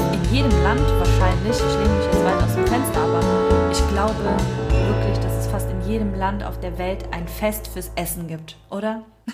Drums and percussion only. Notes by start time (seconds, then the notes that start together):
0.13 ride
0.24 kick, ride
0.50 kick, hi-hat pedal, ride
0.78 kick, ride
1.04 kick, hi-hat pedal, ride
1.20 ride
1.31 kick, ride
1.58 kick, hi-hat pedal, ride
1.74 ride
1.85 kick, ride
2.12 kick, hi-hat pedal, ride
2.28 ride
2.40 kick, ride
2.66 kick, hi-hat pedal, ride
2.94 kick, ride
3.21 kick, hi-hat pedal, ride
3.50 kick, ride
3.78 kick, hi-hat pedal, ride
3.95 ride
4.08 kick, ride
4.39 kick, hi-hat pedal, ride
4.70 kick, crash
4.88 cymbal swell